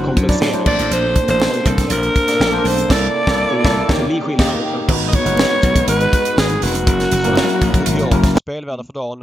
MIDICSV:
0, 0, Header, 1, 6, 480
1, 0, Start_track
1, 0, Tempo, 496278
1, 883, Time_signature, 4, 2, 24, 8
1, 8108, End_track
2, 0, Start_track
2, 0, Title_t, "Alto saxophone"
2, 0, Program_c, 0, 65
2, 0, Note_on_c, 0, 66, 85
2, 170, Note_off_c, 0, 66, 0
2, 650, Note_on_c, 0, 74, 106
2, 870, Note_off_c, 0, 74, 0
2, 899, Note_on_c, 0, 72, 103
2, 1227, Note_off_c, 0, 72, 0
2, 1261, Note_on_c, 0, 72, 107
2, 1622, Note_on_c, 0, 69, 91
2, 1636, Note_off_c, 0, 72, 0
2, 1853, Note_off_c, 0, 69, 0
2, 1857, Note_on_c, 0, 70, 110
2, 2584, Note_on_c, 0, 72, 94
2, 2599, Note_off_c, 0, 70, 0
2, 2827, Note_on_c, 0, 74, 112
2, 2841, Note_off_c, 0, 72, 0
2, 4256, Note_off_c, 0, 74, 0
2, 4913, Note_on_c, 0, 75, 80
2, 4981, Note_on_c, 0, 73, 122
2, 4995, Note_off_c, 0, 75, 0
2, 5689, Note_off_c, 0, 73, 0
2, 5695, Note_on_c, 0, 71, 110
2, 6182, Note_on_c, 0, 68, 91
2, 6197, Note_off_c, 0, 71, 0
2, 6415, Note_on_c, 0, 66, 106
2, 6429, Note_off_c, 0, 68, 0
2, 8108, Note_off_c, 0, 66, 0
2, 8108, End_track
3, 0, Start_track
3, 0, Title_t, "Tine electric piano"
3, 0, Program_c, 1, 4
3, 0, Control_c, 1, 64, 127
3, 0, Note_on_c, 1, 54, 70
3, 0, Note_on_c, 1, 62, 62
3, 0, Note_on_c, 1, 64, 69
3, 0, Note_on_c, 1, 72, 75
3, 198, Note_off_c, 1, 54, 0
3, 200, Note_off_c, 1, 62, 0
3, 201, Note_off_c, 1, 64, 0
3, 203, Note_off_c, 1, 72, 0
3, 270, Note_on_c, 1, 54, 89
3, 275, Note_on_c, 1, 62, 79
3, 278, Note_on_c, 1, 64, 75
3, 283, Note_on_c, 1, 74, 101
3, 485, Note_off_c, 1, 54, 0
3, 487, Note_off_c, 1, 62, 0
3, 489, Note_off_c, 1, 64, 0
3, 491, Note_off_c, 1, 74, 0
3, 516, Note_on_c, 1, 54, 74
3, 519, Note_on_c, 1, 62, 67
3, 522, Note_on_c, 1, 64, 65
3, 525, Note_on_c, 1, 72, 77
3, 625, Note_off_c, 1, 62, 0
3, 633, Note_on_c, 1, 58, 81
3, 634, Note_off_c, 1, 72, 0
3, 636, Note_on_c, 1, 62, 72
3, 640, Note_off_c, 1, 54, 0
3, 640, Note_on_c, 1, 69, 71
3, 643, Note_off_c, 1, 64, 0
3, 646, Note_on_c, 1, 72, 83
3, 654, Control_c, 1, 64, 0
3, 839, Control_c, 1, 64, 127
3, 1158, Note_off_c, 1, 58, 0
3, 1160, Note_off_c, 1, 62, 0
3, 1162, Note_off_c, 1, 69, 0
3, 1165, Note_off_c, 1, 72, 0
3, 1242, Note_on_c, 1, 58, 77
3, 1246, Note_on_c, 1, 62, 68
3, 1251, Note_on_c, 1, 69, 65
3, 1255, Note_on_c, 1, 72, 86
3, 1555, Note_off_c, 1, 58, 0
3, 1557, Note_off_c, 1, 62, 0
3, 1559, Note_off_c, 1, 69, 0
3, 1561, Note_off_c, 1, 72, 0
3, 1599, Note_on_c, 1, 58, 71
3, 1605, Note_on_c, 1, 62, 67
3, 1610, Note_on_c, 1, 69, 67
3, 1612, Note_on_c, 1, 72, 77
3, 2121, Note_off_c, 1, 58, 0
3, 2125, Note_off_c, 1, 62, 0
3, 2127, Note_off_c, 1, 69, 0
3, 2128, Note_off_c, 1, 72, 0
3, 2201, Note_on_c, 1, 58, 72
3, 2205, Note_on_c, 1, 62, 68
3, 2212, Note_on_c, 1, 69, 73
3, 2212, Note_on_c, 1, 74, 81
3, 2410, Note_off_c, 1, 58, 0
3, 2413, Note_off_c, 1, 62, 0
3, 2416, Note_off_c, 1, 69, 0
3, 2416, Note_off_c, 1, 74, 0
3, 2439, Note_on_c, 1, 58, 72
3, 2443, Note_on_c, 1, 62, 71
3, 2445, Note_on_c, 1, 69, 67
3, 2452, Note_on_c, 1, 72, 85
3, 2754, Note_off_c, 1, 58, 0
3, 2756, Note_off_c, 1, 62, 0
3, 2757, Note_off_c, 1, 69, 0
3, 2760, Note_off_c, 1, 72, 0
3, 2797, Note_on_c, 1, 58, 99
3, 2800, Note_on_c, 1, 64, 99
3, 2806, Note_on_c, 1, 69, 91
3, 2808, Note_on_c, 1, 74, 95
3, 2816, Control_c, 1, 64, 0
3, 2964, Note_off_c, 1, 58, 0
3, 2965, Note_off_c, 1, 64, 0
3, 2969, Note_off_c, 1, 69, 0
3, 2970, Note_off_c, 1, 74, 0
3, 2981, Control_c, 1, 64, 127
3, 3157, Note_on_c, 1, 58, 100
3, 3164, Note_on_c, 1, 64, 100
3, 3166, Note_on_c, 1, 69, 102
3, 3168, Note_on_c, 1, 74, 109
3, 3323, Note_off_c, 1, 58, 0
3, 3327, Note_off_c, 1, 64, 0
3, 3329, Note_off_c, 1, 69, 0
3, 3330, Note_off_c, 1, 74, 0
3, 3515, Note_on_c, 1, 58, 95
3, 3522, Note_on_c, 1, 64, 97
3, 3524, Note_on_c, 1, 69, 103
3, 3526, Note_on_c, 1, 74, 96
3, 3682, Note_off_c, 1, 58, 0
3, 3686, Note_off_c, 1, 64, 0
3, 3687, Note_off_c, 1, 69, 0
3, 3689, Note_off_c, 1, 74, 0
3, 3753, Note_on_c, 1, 58, 96
3, 3756, Note_on_c, 1, 63, 101
3, 3759, Note_on_c, 1, 67, 101
3, 3767, Note_on_c, 1, 73, 97
3, 3776, Control_c, 1, 64, 0
3, 3921, Note_off_c, 1, 58, 0
3, 3923, Note_off_c, 1, 63, 0
3, 3924, Note_off_c, 1, 67, 0
3, 3929, Note_off_c, 1, 73, 0
3, 3965, Control_c, 1, 64, 127
3, 4238, Note_on_c, 1, 58, 102
3, 4240, Note_on_c, 1, 63, 100
3, 4247, Note_on_c, 1, 67, 105
3, 4248, Note_on_c, 1, 75, 103
3, 4404, Note_off_c, 1, 58, 0
3, 4405, Note_off_c, 1, 63, 0
3, 4409, Note_off_c, 1, 67, 0
3, 4410, Note_off_c, 1, 75, 0
3, 4718, Note_on_c, 1, 56, 85
3, 4720, Note_on_c, 1, 59, 83
3, 4724, Note_on_c, 1, 63, 77
3, 4726, Note_on_c, 1, 66, 78
3, 4730, Note_on_c, 1, 71, 92
3, 4736, Control_c, 1, 64, 0
3, 4931, Control_c, 1, 64, 127
3, 5033, Note_off_c, 1, 56, 0
3, 5034, Note_off_c, 1, 59, 0
3, 5036, Note_off_c, 1, 63, 0
3, 5037, Note_off_c, 1, 66, 0
3, 5039, Note_off_c, 1, 71, 0
3, 5073, Note_on_c, 1, 56, 76
3, 5078, Note_on_c, 1, 59, 69
3, 5079, Note_on_c, 1, 63, 70
3, 5083, Note_on_c, 1, 66, 69
3, 5084, Note_on_c, 1, 71, 82
3, 5598, Note_off_c, 1, 56, 0
3, 5601, Note_off_c, 1, 59, 0
3, 5602, Note_off_c, 1, 63, 0
3, 5604, Note_off_c, 1, 66, 0
3, 5604, Note_off_c, 1, 71, 0
3, 5678, Note_on_c, 1, 56, 74
3, 5680, Note_on_c, 1, 59, 67
3, 5683, Note_on_c, 1, 63, 67
3, 5687, Note_on_c, 1, 66, 68
3, 5688, Note_on_c, 1, 71, 81
3, 6513, Note_off_c, 1, 56, 0
3, 6514, Note_off_c, 1, 59, 0
3, 6515, Note_off_c, 1, 63, 0
3, 6517, Note_off_c, 1, 66, 0
3, 6518, Note_off_c, 1, 71, 0
3, 6641, Note_on_c, 1, 54, 74
3, 6643, Note_on_c, 1, 58, 68
3, 6647, Note_on_c, 1, 61, 65
3, 6648, Note_on_c, 1, 64, 67
3, 6652, Note_on_c, 1, 70, 77
3, 6657, Control_c, 1, 64, 0
3, 6819, Control_c, 1, 64, 127
3, 6954, Note_off_c, 1, 54, 0
3, 6955, Note_off_c, 1, 58, 0
3, 6957, Note_off_c, 1, 61, 0
3, 6957, Note_off_c, 1, 64, 0
3, 6959, Note_off_c, 1, 70, 0
3, 6998, Note_on_c, 1, 54, 94
3, 7004, Note_on_c, 1, 58, 85
3, 7007, Note_on_c, 1, 61, 79
3, 7009, Note_on_c, 1, 64, 85
3, 7011, Note_on_c, 1, 70, 105
3, 7728, Note_off_c, 1, 54, 0
3, 7731, Note_off_c, 1, 58, 0
3, 7733, Note_off_c, 1, 61, 0
3, 7734, Note_off_c, 1, 64, 0
3, 7734, Note_off_c, 1, 70, 0
3, 7843, Note_on_c, 1, 54, 87
3, 7845, Note_on_c, 1, 58, 83
3, 7847, Note_on_c, 1, 61, 83
3, 7849, Note_on_c, 1, 64, 82
3, 7854, Note_on_c, 1, 70, 102
3, 8069, Note_off_c, 1, 54, 0
3, 8070, Note_off_c, 1, 58, 0
3, 8075, Note_off_c, 1, 61, 0
3, 8076, Note_off_c, 1, 64, 0
3, 8081, Note_off_c, 1, 70, 0
3, 8095, Control_c, 1, 64, 0
3, 8108, End_track
4, 0, Start_track
4, 0, Title_t, "String section"
4, 0, Program_c, 2, 48
4, 0, Note_on_c, 2, 54, 77
4, 0, Note_on_c, 2, 60, 68
4, 0, Note_on_c, 2, 62, 83
4, 606, Note_off_c, 2, 60, 0
4, 622, Note_off_c, 2, 54, 0
4, 642, Note_on_c, 2, 58, 72
4, 644, Note_on_c, 2, 60, 80
4, 2764, Note_off_c, 2, 62, 0
4, 2783, Note_off_c, 2, 60, 0
4, 2800, Note_on_c, 2, 48, 75
4, 2800, Note_on_c, 2, 69, 81
4, 2802, Note_on_c, 2, 64, 70
4, 2803, Note_on_c, 2, 62, 69
4, 3753, Note_off_c, 2, 48, 0
4, 3753, Note_off_c, 2, 69, 0
4, 3754, Note_off_c, 2, 62, 0
4, 3754, Note_off_c, 2, 64, 0
4, 3756, Note_on_c, 2, 51, 80
4, 3757, Note_on_c, 2, 67, 87
4, 3759, Note_on_c, 2, 49, 76
4, 4685, Note_off_c, 2, 58, 0
4, 4711, Note_off_c, 2, 51, 0
4, 4711, Note_off_c, 2, 67, 0
4, 4712, Note_off_c, 2, 49, 0
4, 4724, Note_on_c, 2, 71, 90
4, 4725, Note_on_c, 2, 63, 72
4, 4727, Note_on_c, 2, 66, 76
4, 4729, Note_on_c, 2, 56, 84
4, 6624, Note_off_c, 2, 71, 0
4, 6625, Note_off_c, 2, 63, 0
4, 6626, Note_off_c, 2, 66, 0
4, 6627, Note_off_c, 2, 56, 0
4, 6639, Note_on_c, 2, 70, 86
4, 6640, Note_on_c, 2, 61, 77
4, 6642, Note_on_c, 2, 64, 77
4, 6643, Note_on_c, 2, 54, 80
4, 8065, Note_off_c, 2, 70, 0
4, 8067, Note_off_c, 2, 64, 0
4, 8108, Note_off_c, 2, 54, 0
4, 8108, Note_off_c, 2, 61, 0
4, 8108, End_track
5, 0, Start_track
5, 0, Title_t, "Slap bass"
5, 0, Program_c, 3, 36
5, 163, Note_on_c, 3, 42, 88
5, 337, Note_off_c, 3, 42, 0
5, 402, Note_on_c, 3, 45, 100
5, 489, Note_off_c, 3, 45, 0
5, 639, Note_on_c, 3, 34, 97
5, 728, Note_off_c, 3, 34, 0
5, 767, Note_on_c, 3, 33, 101
5, 853, Note_off_c, 3, 33, 0
5, 880, Note_on_c, 3, 34, 112
5, 1142, Note_off_c, 3, 34, 0
5, 1240, Note_on_c, 3, 33, 79
5, 1415, Note_off_c, 3, 33, 0
5, 1605, Note_on_c, 3, 36, 88
5, 1778, Note_off_c, 3, 36, 0
5, 1839, Note_on_c, 3, 34, 105
5, 2014, Note_off_c, 3, 34, 0
5, 2321, Note_on_c, 3, 34, 92
5, 2496, Note_off_c, 3, 34, 0
5, 2564, Note_on_c, 3, 35, 85
5, 2738, Note_off_c, 3, 35, 0
5, 2807, Note_on_c, 3, 36, 106
5, 2969, Note_off_c, 3, 36, 0
5, 3166, Note_on_c, 3, 36, 96
5, 3328, Note_off_c, 3, 36, 0
5, 3528, Note_on_c, 3, 36, 98
5, 3690, Note_off_c, 3, 36, 0
5, 3766, Note_on_c, 3, 39, 100
5, 3928, Note_off_c, 3, 39, 0
5, 4245, Note_on_c, 3, 39, 103
5, 4408, Note_off_c, 3, 39, 0
5, 4727, Note_on_c, 3, 32, 115
5, 4986, Note_off_c, 3, 32, 0
5, 5082, Note_on_c, 3, 30, 82
5, 5256, Note_off_c, 3, 30, 0
5, 5448, Note_on_c, 3, 35, 94
5, 5620, Note_off_c, 3, 35, 0
5, 5681, Note_on_c, 3, 32, 96
5, 5856, Note_off_c, 3, 32, 0
5, 6166, Note_on_c, 3, 32, 87
5, 6339, Note_off_c, 3, 32, 0
5, 6410, Note_on_c, 3, 29, 80
5, 6645, Note_off_c, 3, 29, 0
5, 6645, Note_on_c, 3, 30, 116
5, 6818, Note_off_c, 3, 30, 0
5, 6886, Note_on_c, 3, 30, 101
5, 7145, Note_off_c, 3, 30, 0
5, 7367, Note_on_c, 3, 34, 87
5, 7539, Note_off_c, 3, 34, 0
5, 7608, Note_on_c, 3, 32, 88
5, 7780, Note_off_c, 3, 32, 0
5, 7850, Note_on_c, 3, 30, 101
5, 8021, Note_off_c, 3, 30, 0
5, 8079, Note_on_c, 3, 30, 105
5, 8108, Note_off_c, 3, 30, 0
5, 8108, End_track
6, 0, Start_track
6, 0, Title_t, "Drums"
6, 163, Note_on_c, 9, 36, 80
6, 163, Note_on_c, 9, 42, 70
6, 172, Note_on_c, 9, 62, 33
6, 259, Note_off_c, 9, 42, 0
6, 260, Note_off_c, 9, 36, 0
6, 268, Note_off_c, 9, 62, 0
6, 278, Note_on_c, 9, 42, 51
6, 280, Note_on_c, 9, 36, 86
6, 288, Note_on_c, 9, 38, 39
6, 375, Note_off_c, 9, 42, 0
6, 376, Note_off_c, 9, 36, 0
6, 384, Note_off_c, 9, 38, 0
6, 398, Note_on_c, 9, 63, 66
6, 405, Note_on_c, 9, 38, 99
6, 494, Note_off_c, 9, 63, 0
6, 502, Note_off_c, 9, 38, 0
6, 516, Note_on_c, 9, 42, 33
6, 522, Note_on_c, 9, 63, 71
6, 613, Note_off_c, 9, 42, 0
6, 619, Note_off_c, 9, 63, 0
6, 637, Note_on_c, 9, 49, 77
6, 639, Note_on_c, 9, 63, 51
6, 640, Note_on_c, 9, 36, 109
6, 734, Note_off_c, 9, 49, 0
6, 736, Note_off_c, 9, 63, 0
6, 737, Note_off_c, 9, 36, 0
6, 765, Note_on_c, 9, 42, 51
6, 862, Note_off_c, 9, 42, 0
6, 885, Note_on_c, 9, 42, 73
6, 982, Note_off_c, 9, 42, 0
6, 1119, Note_on_c, 9, 42, 68
6, 1121, Note_on_c, 9, 36, 90
6, 1215, Note_off_c, 9, 42, 0
6, 1218, Note_off_c, 9, 36, 0
6, 1240, Note_on_c, 9, 42, 47
6, 1337, Note_off_c, 9, 42, 0
6, 1352, Note_on_c, 9, 63, 72
6, 1369, Note_on_c, 9, 38, 118
6, 1449, Note_off_c, 9, 63, 0
6, 1466, Note_off_c, 9, 38, 0
6, 1483, Note_on_c, 9, 42, 38
6, 1580, Note_off_c, 9, 42, 0
6, 1602, Note_on_c, 9, 42, 78
6, 1603, Note_on_c, 9, 36, 89
6, 1613, Note_on_c, 9, 62, 47
6, 1699, Note_off_c, 9, 42, 0
6, 1700, Note_off_c, 9, 36, 0
6, 1710, Note_off_c, 9, 62, 0
6, 1722, Note_on_c, 9, 42, 61
6, 1723, Note_on_c, 9, 36, 79
6, 1729, Note_on_c, 9, 38, 35
6, 1819, Note_off_c, 9, 36, 0
6, 1819, Note_off_c, 9, 42, 0
6, 1825, Note_off_c, 9, 38, 0
6, 1838, Note_on_c, 9, 42, 90
6, 1851, Note_on_c, 9, 62, 49
6, 1934, Note_off_c, 9, 42, 0
6, 1947, Note_off_c, 9, 62, 0
6, 1964, Note_on_c, 9, 42, 34
6, 2060, Note_off_c, 9, 42, 0
6, 2087, Note_on_c, 9, 36, 84
6, 2087, Note_on_c, 9, 42, 70
6, 2090, Note_on_c, 9, 62, 34
6, 2183, Note_off_c, 9, 36, 0
6, 2183, Note_off_c, 9, 42, 0
6, 2187, Note_off_c, 9, 62, 0
6, 2205, Note_on_c, 9, 42, 53
6, 2214, Note_on_c, 9, 38, 38
6, 2301, Note_off_c, 9, 42, 0
6, 2310, Note_off_c, 9, 38, 0
6, 2320, Note_on_c, 9, 63, 65
6, 2333, Note_on_c, 9, 38, 100
6, 2416, Note_off_c, 9, 63, 0
6, 2430, Note_off_c, 9, 38, 0
6, 2441, Note_on_c, 9, 63, 69
6, 2538, Note_off_c, 9, 63, 0
6, 2557, Note_on_c, 9, 63, 51
6, 2564, Note_on_c, 9, 46, 79
6, 2653, Note_off_c, 9, 63, 0
6, 2661, Note_off_c, 9, 46, 0
6, 2689, Note_on_c, 9, 42, 48
6, 2786, Note_off_c, 9, 42, 0
6, 2806, Note_on_c, 9, 36, 106
6, 2809, Note_on_c, 9, 57, 89
6, 2815, Note_on_c, 9, 38, 113
6, 2902, Note_off_c, 9, 36, 0
6, 2906, Note_off_c, 9, 57, 0
6, 2911, Note_off_c, 9, 38, 0
6, 3165, Note_on_c, 9, 36, 108
6, 3170, Note_on_c, 9, 38, 107
6, 3262, Note_off_c, 9, 36, 0
6, 3266, Note_off_c, 9, 38, 0
6, 3526, Note_on_c, 9, 36, 116
6, 3534, Note_on_c, 9, 38, 111
6, 3623, Note_off_c, 9, 36, 0
6, 3631, Note_off_c, 9, 38, 0
6, 3765, Note_on_c, 9, 36, 113
6, 3771, Note_on_c, 9, 38, 107
6, 3862, Note_off_c, 9, 36, 0
6, 3867, Note_off_c, 9, 38, 0
6, 4245, Note_on_c, 9, 36, 101
6, 4246, Note_on_c, 9, 57, 75
6, 4252, Note_on_c, 9, 38, 92
6, 4342, Note_off_c, 9, 36, 0
6, 4343, Note_off_c, 9, 57, 0
6, 4349, Note_off_c, 9, 38, 0
6, 4726, Note_on_c, 9, 36, 106
6, 4727, Note_on_c, 9, 57, 98
6, 4823, Note_off_c, 9, 36, 0
6, 4824, Note_off_c, 9, 57, 0
6, 4960, Note_on_c, 9, 42, 72
6, 4965, Note_on_c, 9, 36, 91
6, 5057, Note_off_c, 9, 42, 0
6, 5062, Note_off_c, 9, 36, 0
6, 5088, Note_on_c, 9, 42, 51
6, 5185, Note_off_c, 9, 42, 0
6, 5197, Note_on_c, 9, 63, 82
6, 5217, Note_on_c, 9, 38, 123
6, 5294, Note_off_c, 9, 63, 0
6, 5314, Note_off_c, 9, 38, 0
6, 5448, Note_on_c, 9, 36, 91
6, 5448, Note_on_c, 9, 42, 73
6, 5458, Note_on_c, 9, 62, 47
6, 5544, Note_off_c, 9, 42, 0
6, 5545, Note_off_c, 9, 36, 0
6, 5554, Note_off_c, 9, 62, 0
6, 5567, Note_on_c, 9, 36, 93
6, 5567, Note_on_c, 9, 42, 69
6, 5664, Note_off_c, 9, 36, 0
6, 5664, Note_off_c, 9, 42, 0
6, 5685, Note_on_c, 9, 42, 96
6, 5692, Note_on_c, 9, 62, 52
6, 5781, Note_off_c, 9, 42, 0
6, 5788, Note_off_c, 9, 62, 0
6, 5808, Note_on_c, 9, 42, 37
6, 5905, Note_off_c, 9, 42, 0
6, 5929, Note_on_c, 9, 36, 80
6, 5930, Note_on_c, 9, 42, 67
6, 5931, Note_on_c, 9, 62, 35
6, 6025, Note_off_c, 9, 36, 0
6, 6026, Note_off_c, 9, 42, 0
6, 6028, Note_off_c, 9, 62, 0
6, 6048, Note_on_c, 9, 42, 52
6, 6144, Note_off_c, 9, 42, 0
6, 6161, Note_on_c, 9, 63, 63
6, 6171, Note_on_c, 9, 38, 104
6, 6258, Note_off_c, 9, 63, 0
6, 6268, Note_off_c, 9, 38, 0
6, 6283, Note_on_c, 9, 63, 74
6, 6284, Note_on_c, 9, 42, 35
6, 6380, Note_off_c, 9, 42, 0
6, 6380, Note_off_c, 9, 63, 0
6, 6403, Note_on_c, 9, 46, 79
6, 6499, Note_off_c, 9, 46, 0
6, 6528, Note_on_c, 9, 42, 56
6, 6625, Note_off_c, 9, 42, 0
6, 6646, Note_on_c, 9, 36, 114
6, 6646, Note_on_c, 9, 42, 86
6, 6742, Note_off_c, 9, 36, 0
6, 6742, Note_off_c, 9, 42, 0
6, 6770, Note_on_c, 9, 42, 35
6, 6771, Note_on_c, 9, 38, 31
6, 6866, Note_off_c, 9, 42, 0
6, 6868, Note_off_c, 9, 38, 0
6, 6882, Note_on_c, 9, 42, 75
6, 6978, Note_off_c, 9, 42, 0
6, 7005, Note_on_c, 9, 42, 51
6, 7102, Note_off_c, 9, 42, 0
6, 7114, Note_on_c, 9, 63, 83
6, 7132, Note_on_c, 9, 38, 116
6, 7211, Note_off_c, 9, 63, 0
6, 7228, Note_off_c, 9, 38, 0
6, 7246, Note_on_c, 9, 42, 38
6, 7342, Note_off_c, 9, 42, 0
6, 7365, Note_on_c, 9, 42, 76
6, 7367, Note_on_c, 9, 36, 88
6, 7375, Note_on_c, 9, 62, 47
6, 7375, Note_on_c, 9, 64, 68
6, 7462, Note_off_c, 9, 42, 0
6, 7463, Note_off_c, 9, 36, 0
6, 7472, Note_off_c, 9, 62, 0
6, 7472, Note_off_c, 9, 64, 0
6, 7487, Note_on_c, 9, 36, 88
6, 7487, Note_on_c, 9, 42, 70
6, 7583, Note_off_c, 9, 36, 0
6, 7583, Note_off_c, 9, 42, 0
6, 7602, Note_on_c, 9, 42, 93
6, 7614, Note_on_c, 9, 62, 54
6, 7698, Note_off_c, 9, 42, 0
6, 7711, Note_off_c, 9, 62, 0
6, 7728, Note_on_c, 9, 42, 35
6, 7825, Note_off_c, 9, 42, 0
6, 7849, Note_on_c, 9, 36, 89
6, 7849, Note_on_c, 9, 42, 71
6, 7858, Note_on_c, 9, 62, 37
6, 7945, Note_off_c, 9, 42, 0
6, 7946, Note_off_c, 9, 36, 0
6, 7955, Note_off_c, 9, 62, 0
6, 7965, Note_on_c, 9, 36, 97
6, 7967, Note_on_c, 9, 42, 54
6, 7976, Note_on_c, 9, 38, 40
6, 8062, Note_off_c, 9, 36, 0
6, 8063, Note_off_c, 9, 42, 0
6, 8072, Note_off_c, 9, 38, 0
6, 8108, End_track
0, 0, End_of_file